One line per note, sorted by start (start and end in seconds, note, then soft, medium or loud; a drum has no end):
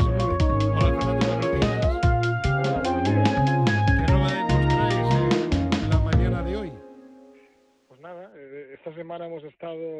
0.00 0.23 A#1 loud
0.00 1.41 C#5 medium
0.20 0.32 F4 medium
0.20 closed hi-hat medium
0.30 0.38 F2 medium
0.40 0.79 A#3 medium
0.40 0.80 C#4 medium
0.40 0.66 D#4 medium
0.40 0.81 G#4 medium
0.40 kick medium
0.40 closed hi-hat medium
0.49 0.82 G#1 medium
0.60 closed hi-hat soft
0.80 0.89 A#2 medium
0.80 1.38 A#3 medium
0.80 1.38 C#4 medium
0.80 0.93 F4 medium
0.80 1.39 G#4 medium
0.80 kick loud
0.80 closed hi-hat medium
1.00 1.40 A#1 medium
1.00 1.27 C#4 medium
1.00 closed hi-hat medium
1.21 snare medium
1.21 closed hi-hat medium
1.42 1.68 F4 medium
1.42 1.61 C#5 medium
1.42 closed hi-hat soft
1.53 1.60 C#2 medium
1.62 1.78 A#2 medium
1.62 1.81 D#5 medium
1.62 snare loud
1.62 closed hi-hat medium
1.82 1.96 F4 medium
1.82 2.87 F5 loud
1.82 kick medium
1.82 closed hi-hat medium
2.03 2.34 A#2 medium
2.03 2.29 F4 medium
2.03 kick medium
2.03 closed hi-hat medium
2.23 closed hi-hat medium
2.44 2.68 C#3 medium
2.44 2.83 C4 medium
2.44 2.84 C#4 medium
2.44 2.70 G4 medium
2.44 2.85 G#4 medium
2.44 closed hi-hat medium
2.64 snare soft
2.64 closed hi-hat medium
2.76 3.07 F2 medium
2.84 3.42 C4 medium
2.84 3.42 C#4 medium
2.84 2.98 F4 medium
2.84 3.43 G#4 medium
2.84 3.08 G5 medium
2.84 closed hi-hat medium
3.05 3.22 G#2 medium
3.05 3.32 D#4 medium
3.05 3.67 G#5 loud
3.05 closed hi-hat medium
3.26 snare loud
3.26 closed hi-hat medium
3.37 3.68 C#3 medium
3.47 3.73 F4 medium
3.47 closed hi-hat medium
3.67 3.91 G#2 medium
3.67 4.11 G#5 loud
3.67 snare loud
3.67 closed hi-hat medium
3.88 4.01 C#4 medium
3.88 kick medium
3.88 closed hi-hat medium
3.99 4.06 D2 medium
4.08 4.24 C#2 loud
4.08 4.65 A#3 medium
4.08 4.34 C#4 medium
4.08 4.66 D#4 medium
4.08 4.66 F4 medium
4.08 5.72 A#5 loud
4.08 kick loud
4.08 closed hi-hat medium
4.29 closed hi-hat medium
4.49 4.73 C#2 loud
4.49 4.75 F4 medium
4.49 closed hi-hat medium
4.68 5.26 A#3 medium
4.68 5.27 D#4 medium
4.68 5.27 F4 medium
4.68 closed hi-hat medium
4.80 5.11 A#1 medium
4.90 5.03 G4 medium
4.90 closed hi-hat medium
5.11 5.26 C#2 loud
5.11 5.37 F4 medium
5.11 snare soft
5.11 closed hi-hat medium
5.31 snare loud
5.31 closed hi-hat medium
5.52 5.75 F2 medium
5.52 5.77 C#4 medium
5.52 snare soft
5.52 closed hi-hat medium
5.72 snare loud
5.72 closed hi-hat medium
5.82 6.06 G#1 medium
5.92 6.05 D#4 medium
5.92 kick medium
5.92 closed hi-hat medium
6.13 6.32 A#1 medium
6.13 6.32 A#3 medium
6.13 6.32 C4 medium
6.13 6.32 C#4 medium
6.13 6.32 G#4 medium
6.13 kick loud
6.13 floor tom loud